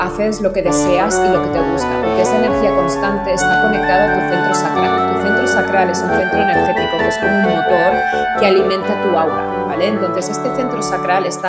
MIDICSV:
0, 0, Header, 1, 6, 480
1, 0, Start_track
1, 0, Key_signature, 2, "major"
1, 0, Tempo, 459418
1, 689, Time_signature, 3, 2, 24, 8
1, 3079, Tempo, 451467
1, 9799, Tempo, 477707
1, 12019, End_track
2, 0, Start_track
2, 0, Title_t, "Flute"
2, 0, Program_c, 0, 73
2, 0, Note_on_c, 0, 86, 66
2, 412, Note_off_c, 0, 86, 0
2, 691, Note_on_c, 0, 86, 96
2, 1046, Note_on_c, 0, 88, 104
2, 1062, Note_off_c, 0, 86, 0
2, 1144, Note_off_c, 0, 88, 0
2, 1150, Note_on_c, 0, 90, 96
2, 1213, Note_off_c, 0, 90, 0
2, 1406, Note_on_c, 0, 86, 102
2, 1469, Note_off_c, 0, 86, 0
2, 1646, Note_on_c, 0, 85, 100
2, 1709, Note_off_c, 0, 85, 0
2, 1888, Note_on_c, 0, 83, 93
2, 1951, Note_off_c, 0, 83, 0
2, 2124, Note_on_c, 0, 81, 98
2, 2354, Note_on_c, 0, 83, 107
2, 2370, Note_off_c, 0, 81, 0
2, 2589, Note_on_c, 0, 85, 121
2, 2604, Note_off_c, 0, 83, 0
2, 3313, Note_off_c, 0, 85, 0
2, 3553, Note_on_c, 0, 90, 113
2, 3888, Note_off_c, 0, 90, 0
2, 3922, Note_on_c, 0, 91, 122
2, 4021, Note_on_c, 0, 93, 127
2, 4037, Note_off_c, 0, 91, 0
2, 4271, Note_off_c, 0, 93, 0
2, 4277, Note_on_c, 0, 91, 115
2, 4341, Note_off_c, 0, 91, 0
2, 4516, Note_on_c, 0, 90, 127
2, 4740, Note_off_c, 0, 90, 0
2, 4746, Note_on_c, 0, 88, 117
2, 4810, Note_off_c, 0, 88, 0
2, 4986, Note_on_c, 0, 86, 127
2, 5225, Note_off_c, 0, 86, 0
2, 5239, Note_on_c, 0, 88, 118
2, 5303, Note_off_c, 0, 88, 0
2, 5485, Note_on_c, 0, 90, 127
2, 6172, Note_off_c, 0, 90, 0
2, 6413, Note_on_c, 0, 91, 115
2, 6862, Note_off_c, 0, 91, 0
2, 6889, Note_on_c, 0, 93, 127
2, 6953, Note_off_c, 0, 93, 0
2, 7137, Note_on_c, 0, 95, 119
2, 7200, Note_off_c, 0, 95, 0
2, 7378, Note_on_c, 0, 93, 127
2, 7442, Note_off_c, 0, 93, 0
2, 7618, Note_on_c, 0, 91, 125
2, 7869, Note_on_c, 0, 90, 111
2, 7885, Note_off_c, 0, 91, 0
2, 8105, Note_off_c, 0, 90, 0
2, 8117, Note_on_c, 0, 93, 113
2, 8346, Note_off_c, 0, 93, 0
2, 8361, Note_on_c, 0, 91, 127
2, 8583, Note_off_c, 0, 91, 0
2, 8590, Note_on_c, 0, 90, 107
2, 8653, Note_off_c, 0, 90, 0
2, 8823, Note_on_c, 0, 88, 113
2, 9057, Note_off_c, 0, 88, 0
2, 9063, Note_on_c, 0, 86, 98
2, 9295, Note_off_c, 0, 86, 0
2, 9301, Note_on_c, 0, 83, 97
2, 9664, Note_off_c, 0, 83, 0
2, 9682, Note_on_c, 0, 85, 98
2, 9736, Note_off_c, 0, 85, 0
2, 9786, Note_on_c, 0, 86, 108
2, 10019, Note_on_c, 0, 83, 92
2, 10034, Note_off_c, 0, 86, 0
2, 10242, Note_on_c, 0, 85, 99
2, 10257, Note_off_c, 0, 83, 0
2, 10488, Note_off_c, 0, 85, 0
2, 10494, Note_on_c, 0, 88, 85
2, 10734, Note_off_c, 0, 88, 0
2, 10740, Note_on_c, 0, 88, 83
2, 11229, Note_on_c, 0, 86, 77
2, 11244, Note_off_c, 0, 88, 0
2, 11955, Note_off_c, 0, 86, 0
2, 12019, End_track
3, 0, Start_track
3, 0, Title_t, "Clarinet"
3, 0, Program_c, 1, 71
3, 0, Note_on_c, 1, 65, 52
3, 428, Note_off_c, 1, 65, 0
3, 1168, Note_on_c, 1, 78, 91
3, 1664, Note_on_c, 1, 81, 86
3, 1679, Note_off_c, 1, 78, 0
3, 2123, Note_off_c, 1, 81, 0
3, 2130, Note_on_c, 1, 78, 96
3, 2605, Note_on_c, 1, 76, 80
3, 2620, Note_off_c, 1, 78, 0
3, 3074, Note_off_c, 1, 76, 0
3, 3080, Note_on_c, 1, 81, 101
3, 3550, Note_off_c, 1, 81, 0
3, 3570, Note_on_c, 1, 78, 115
3, 4032, Note_off_c, 1, 78, 0
3, 4042, Note_on_c, 1, 78, 102
3, 4514, Note_off_c, 1, 78, 0
3, 4535, Note_on_c, 1, 81, 118
3, 4998, Note_off_c, 1, 81, 0
3, 5005, Note_on_c, 1, 78, 125
3, 5473, Note_on_c, 1, 74, 101
3, 5488, Note_off_c, 1, 78, 0
3, 5953, Note_on_c, 1, 81, 116
3, 5969, Note_off_c, 1, 74, 0
3, 6418, Note_off_c, 1, 81, 0
3, 6424, Note_on_c, 1, 79, 127
3, 7361, Note_off_c, 1, 79, 0
3, 7383, Note_on_c, 1, 76, 103
3, 7858, Note_on_c, 1, 78, 119
3, 7874, Note_off_c, 1, 76, 0
3, 9500, Note_off_c, 1, 78, 0
3, 9799, Note_on_c, 1, 79, 83
3, 10267, Note_on_c, 1, 76, 83
3, 10282, Note_off_c, 1, 79, 0
3, 10743, Note_off_c, 1, 76, 0
3, 10749, Note_on_c, 1, 78, 81
3, 11935, Note_off_c, 1, 78, 0
3, 12019, End_track
4, 0, Start_track
4, 0, Title_t, "Oboe"
4, 0, Program_c, 2, 68
4, 0, Note_on_c, 2, 69, 51
4, 429, Note_off_c, 2, 69, 0
4, 691, Note_on_c, 2, 74, 89
4, 1026, Note_off_c, 2, 74, 0
4, 1047, Note_on_c, 2, 76, 97
4, 1162, Note_on_c, 2, 78, 105
4, 1177, Note_off_c, 2, 76, 0
4, 1401, Note_off_c, 2, 78, 0
4, 1407, Note_on_c, 2, 74, 83
4, 1516, Note_off_c, 2, 74, 0
4, 1637, Note_on_c, 2, 73, 87
4, 1748, Note_off_c, 2, 73, 0
4, 1883, Note_on_c, 2, 71, 92
4, 2108, Note_off_c, 2, 71, 0
4, 2114, Note_on_c, 2, 69, 93
4, 2224, Note_off_c, 2, 69, 0
4, 2346, Note_on_c, 2, 71, 95
4, 2581, Note_on_c, 2, 73, 104
4, 2597, Note_off_c, 2, 71, 0
4, 3309, Note_off_c, 2, 73, 0
4, 3546, Note_on_c, 2, 78, 117
4, 3923, Note_on_c, 2, 79, 102
4, 3939, Note_off_c, 2, 78, 0
4, 4030, Note_on_c, 2, 81, 127
4, 4046, Note_off_c, 2, 79, 0
4, 4273, Note_off_c, 2, 81, 0
4, 4279, Note_on_c, 2, 79, 108
4, 4519, Note_on_c, 2, 78, 114
4, 4535, Note_off_c, 2, 79, 0
4, 4776, Note_on_c, 2, 76, 109
4, 4792, Note_off_c, 2, 78, 0
4, 4996, Note_off_c, 2, 76, 0
4, 5003, Note_on_c, 2, 74, 120
4, 5238, Note_on_c, 2, 76, 111
4, 5254, Note_off_c, 2, 74, 0
4, 5474, Note_on_c, 2, 78, 118
4, 5490, Note_off_c, 2, 76, 0
4, 6180, Note_off_c, 2, 78, 0
4, 6423, Note_on_c, 2, 79, 126
4, 6867, Note_off_c, 2, 79, 0
4, 6914, Note_on_c, 2, 81, 125
4, 7151, Note_on_c, 2, 83, 119
4, 7167, Note_off_c, 2, 81, 0
4, 7396, Note_on_c, 2, 81, 120
4, 7412, Note_off_c, 2, 83, 0
4, 7636, Note_on_c, 2, 79, 108
4, 7652, Note_off_c, 2, 81, 0
4, 7868, Note_off_c, 2, 79, 0
4, 7875, Note_on_c, 2, 78, 119
4, 8133, Note_on_c, 2, 81, 107
4, 8149, Note_off_c, 2, 78, 0
4, 8367, Note_on_c, 2, 79, 115
4, 8383, Note_off_c, 2, 81, 0
4, 8612, Note_on_c, 2, 78, 106
4, 8628, Note_off_c, 2, 79, 0
4, 8828, Note_off_c, 2, 78, 0
4, 8834, Note_on_c, 2, 76, 104
4, 9068, Note_off_c, 2, 76, 0
4, 9074, Note_on_c, 2, 74, 86
4, 9310, Note_off_c, 2, 74, 0
4, 9332, Note_on_c, 2, 71, 99
4, 9680, Note_off_c, 2, 71, 0
4, 9686, Note_on_c, 2, 73, 82
4, 9738, Note_off_c, 2, 73, 0
4, 9802, Note_on_c, 2, 74, 86
4, 9906, Note_off_c, 2, 74, 0
4, 10040, Note_on_c, 2, 71, 77
4, 10144, Note_off_c, 2, 71, 0
4, 10270, Note_on_c, 2, 73, 81
4, 10511, Note_on_c, 2, 76, 79
4, 10526, Note_off_c, 2, 73, 0
4, 10739, Note_off_c, 2, 76, 0
4, 10746, Note_on_c, 2, 76, 81
4, 11233, Note_on_c, 2, 74, 65
4, 11248, Note_off_c, 2, 76, 0
4, 11957, Note_off_c, 2, 74, 0
4, 12019, End_track
5, 0, Start_track
5, 0, Title_t, "French horn"
5, 0, Program_c, 3, 60
5, 0, Note_on_c, 3, 65, 63
5, 406, Note_off_c, 3, 65, 0
5, 678, Note_on_c, 3, 62, 109
5, 1019, Note_off_c, 3, 62, 0
5, 1042, Note_on_c, 3, 64, 93
5, 1098, Note_off_c, 3, 64, 0
5, 1160, Note_on_c, 3, 66, 95
5, 1404, Note_on_c, 3, 62, 99
5, 1420, Note_off_c, 3, 66, 0
5, 1648, Note_on_c, 3, 61, 110
5, 1664, Note_off_c, 3, 62, 0
5, 1876, Note_on_c, 3, 59, 104
5, 1892, Note_off_c, 3, 61, 0
5, 2126, Note_on_c, 3, 57, 111
5, 2142, Note_off_c, 3, 59, 0
5, 2365, Note_on_c, 3, 59, 103
5, 2380, Note_off_c, 3, 57, 0
5, 2607, Note_on_c, 3, 61, 90
5, 2622, Note_off_c, 3, 59, 0
5, 3322, Note_off_c, 3, 61, 0
5, 3569, Note_on_c, 3, 54, 86
5, 3680, Note_on_c, 3, 57, 78
5, 3695, Note_off_c, 3, 54, 0
5, 3805, Note_on_c, 3, 54, 81
5, 3821, Note_off_c, 3, 57, 0
5, 3928, Note_on_c, 3, 57, 83
5, 3944, Note_off_c, 3, 54, 0
5, 4042, Note_off_c, 3, 57, 0
5, 4049, Note_on_c, 3, 54, 77
5, 4170, Note_on_c, 3, 57, 78
5, 4186, Note_off_c, 3, 54, 0
5, 4283, Note_on_c, 3, 54, 91
5, 4299, Note_off_c, 3, 57, 0
5, 4395, Note_on_c, 3, 57, 78
5, 4410, Note_off_c, 3, 54, 0
5, 4514, Note_off_c, 3, 57, 0
5, 4521, Note_on_c, 3, 54, 90
5, 4647, Note_on_c, 3, 57, 73
5, 4663, Note_off_c, 3, 54, 0
5, 4755, Note_on_c, 3, 54, 84
5, 4771, Note_off_c, 3, 57, 0
5, 4880, Note_on_c, 3, 57, 84
5, 4896, Note_off_c, 3, 54, 0
5, 4985, Note_off_c, 3, 57, 0
5, 4992, Note_on_c, 3, 54, 101
5, 5132, Note_on_c, 3, 57, 88
5, 5148, Note_off_c, 3, 54, 0
5, 5250, Note_on_c, 3, 54, 79
5, 5266, Note_off_c, 3, 57, 0
5, 5357, Note_on_c, 3, 57, 92
5, 5373, Note_off_c, 3, 54, 0
5, 5470, Note_off_c, 3, 57, 0
5, 5477, Note_on_c, 3, 54, 90
5, 5591, Note_on_c, 3, 57, 84
5, 5607, Note_off_c, 3, 54, 0
5, 5711, Note_on_c, 3, 54, 93
5, 5727, Note_off_c, 3, 57, 0
5, 5821, Note_on_c, 3, 57, 83
5, 5837, Note_off_c, 3, 54, 0
5, 5937, Note_off_c, 3, 57, 0
5, 5943, Note_on_c, 3, 54, 90
5, 6052, Note_on_c, 3, 57, 76
5, 6068, Note_off_c, 3, 54, 0
5, 6184, Note_on_c, 3, 54, 89
5, 6200, Note_off_c, 3, 57, 0
5, 6297, Note_on_c, 3, 57, 84
5, 6313, Note_off_c, 3, 54, 0
5, 6405, Note_off_c, 3, 57, 0
5, 6411, Note_on_c, 3, 57, 114
5, 6521, Note_off_c, 3, 57, 0
5, 6652, Note_on_c, 3, 57, 87
5, 6761, Note_off_c, 3, 57, 0
5, 6897, Note_on_c, 3, 57, 80
5, 7005, Note_off_c, 3, 57, 0
5, 7121, Note_on_c, 3, 57, 90
5, 7233, Note_off_c, 3, 57, 0
5, 7371, Note_on_c, 3, 57, 98
5, 7481, Note_off_c, 3, 57, 0
5, 7598, Note_on_c, 3, 57, 80
5, 7711, Note_off_c, 3, 57, 0
5, 7847, Note_on_c, 3, 57, 107
5, 7958, Note_off_c, 3, 57, 0
5, 8084, Note_on_c, 3, 57, 83
5, 8196, Note_off_c, 3, 57, 0
5, 8335, Note_on_c, 3, 57, 73
5, 8446, Note_off_c, 3, 57, 0
5, 8582, Note_on_c, 3, 57, 83
5, 8691, Note_off_c, 3, 57, 0
5, 8820, Note_on_c, 3, 57, 93
5, 8930, Note_off_c, 3, 57, 0
5, 9062, Note_on_c, 3, 57, 76
5, 9173, Note_off_c, 3, 57, 0
5, 9304, Note_on_c, 3, 55, 96
5, 9760, Note_off_c, 3, 55, 0
5, 9782, Note_on_c, 3, 55, 66
5, 9891, Note_off_c, 3, 55, 0
5, 10025, Note_on_c, 3, 54, 76
5, 10264, Note_on_c, 3, 52, 73
5, 10279, Note_off_c, 3, 54, 0
5, 10739, Note_on_c, 3, 54, 72
5, 10754, Note_off_c, 3, 52, 0
5, 11221, Note_off_c, 3, 54, 0
5, 11227, Note_on_c, 3, 54, 65
5, 11939, Note_off_c, 3, 54, 0
5, 12019, End_track
6, 0, Start_track
6, 0, Title_t, "Bassoon"
6, 0, Program_c, 4, 70
6, 0, Note_on_c, 4, 50, 49
6, 420, Note_off_c, 4, 50, 0
6, 684, Note_on_c, 4, 50, 90
6, 1051, Note_on_c, 4, 52, 84
6, 1067, Note_off_c, 4, 50, 0
6, 1159, Note_on_c, 4, 54, 104
6, 1174, Note_off_c, 4, 52, 0
6, 1401, Note_off_c, 4, 54, 0
6, 1408, Note_on_c, 4, 50, 92
6, 1642, Note_off_c, 4, 50, 0
6, 1649, Note_on_c, 4, 49, 101
6, 1886, Note_on_c, 4, 47, 91
6, 1902, Note_off_c, 4, 49, 0
6, 2127, Note_on_c, 4, 45, 104
6, 2143, Note_off_c, 4, 47, 0
6, 2350, Note_on_c, 4, 47, 97
6, 2366, Note_off_c, 4, 45, 0
6, 2589, Note_off_c, 4, 47, 0
6, 2596, Note_on_c, 4, 49, 92
6, 3302, Note_off_c, 4, 49, 0
6, 3565, Note_on_c, 4, 50, 97
6, 5006, Note_on_c, 4, 42, 93
6, 5022, Note_off_c, 4, 50, 0
6, 6417, Note_off_c, 4, 42, 0
6, 6424, Note_on_c, 4, 40, 112
6, 6531, Note_off_c, 4, 40, 0
6, 6663, Note_on_c, 4, 40, 103
6, 6769, Note_off_c, 4, 40, 0
6, 6908, Note_on_c, 4, 40, 111
6, 7014, Note_off_c, 4, 40, 0
6, 7145, Note_on_c, 4, 40, 87
6, 7251, Note_off_c, 4, 40, 0
6, 7380, Note_on_c, 4, 40, 101
6, 7488, Note_off_c, 4, 40, 0
6, 7621, Note_on_c, 4, 40, 83
6, 7729, Note_off_c, 4, 40, 0
6, 7866, Note_on_c, 4, 38, 93
6, 7973, Note_off_c, 4, 38, 0
6, 8093, Note_on_c, 4, 38, 90
6, 8203, Note_off_c, 4, 38, 0
6, 8335, Note_on_c, 4, 38, 99
6, 8446, Note_off_c, 4, 38, 0
6, 8583, Note_on_c, 4, 38, 82
6, 8692, Note_off_c, 4, 38, 0
6, 8833, Note_on_c, 4, 38, 93
6, 8940, Note_off_c, 4, 38, 0
6, 9071, Note_on_c, 4, 38, 85
6, 9180, Note_off_c, 4, 38, 0
6, 9315, Note_on_c, 4, 43, 83
6, 10265, Note_on_c, 4, 45, 77
6, 10280, Note_off_c, 4, 43, 0
6, 10737, Note_off_c, 4, 45, 0
6, 10743, Note_on_c, 4, 50, 73
6, 11932, Note_off_c, 4, 50, 0
6, 12019, End_track
0, 0, End_of_file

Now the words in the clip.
haces lo que deseas y lo que te gusta, porque esa energía constante está conectada a tu centro sacral. Tu centro sacral es un centro energético que es como un motor que alimenta tu aura, ¿vale? Entonces, este centro sacral está